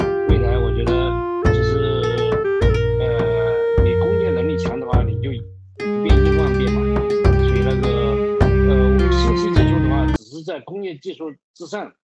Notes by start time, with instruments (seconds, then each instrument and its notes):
Already playing: qanun F4
0.00 qanun G4, clarinet G4, darbuka tek, frame drum
0.15 darbuka ka
0.29 upright bass A#1, darbuka dum, frame drum
0.80 clarinet G4
0.87 clarinet F4, qanun F4, darbuka tek, frame drum
1.42 upright bass A#1, clarinet A4, qanun A4, darbuka dum, frame drum
1.60 darbuka ka
1.74 darbuka ka
2.00 clarinet A4, qanun A4
2.10 clarinet A#4
2.15 clarinet A4, qanun A4
2.32 darbuka tek, frame drum
2.44 clarinet G4, darbuka ka
2.60 upright bass A#1, clarinet A#4, qanun A#4, darbuka dum, frame drum
2.69 clarinet A4
2.74 qanun A#4, clarinet A#4
3.19 darbuka tek, frame drum
3.78 upright bass F2, frame drum, darbuka dum
3.93 darbuka ka
4.07 darbuka ka
4.65 darbuka tek, frame drum
4.80 darbuka ka
4.93 upright bass A#1, frame drum, darbuka dum
5.23 darbuka ka
5.38 darbuka ka
5.79 cello section G#3, clarinet G#4, qanun G#4
6.08 upright bass C2, cello section G3, clarinet G4, qanun G4, frame drum, darbuka dum
6.17 qanun G4
6.25 qanun G4
6.32 qanun G4
6.39 qanun G4
6.47 qanun G4
6.54 qanun G4
6.67 cello section G#3, qanun G#4, clarinet G#4
6.96 darbuka tek, frame drum
7.10 qanun G#4, darbuka ka
7.17 cello section G#3
7.24 upright bass C2, cello section G3, clarinet G4, qanun G4, frame drum, darbuka dum
7.33 qanun G4
7.39 qanun G4
7.48 qanun G4
7.55 qanun G4, darbuka ka
7.62 qanun G4
7.70 qanun G4, darbuka ka
7.82 cello section G#3, clarinet G#4, qanun G#4, darbuka tek, frame drum
8.12 darbuka ka
8.27 darbuka ka
8.40 upright bass C2, cello section G3, clarinet G4, qanun G4, frame drum, darbuka dum
8.98 cello section F3, clarinet F4, qanun F4
9.27 frame drum
9.55 upright bass C2, cello section D#3, clarinet D#4, qanun D#4, frame drum, darbuka dum
9.85 darbuka ka
10.00 darbuka ka
10.08 qanun D4
10.13 clarinet D#4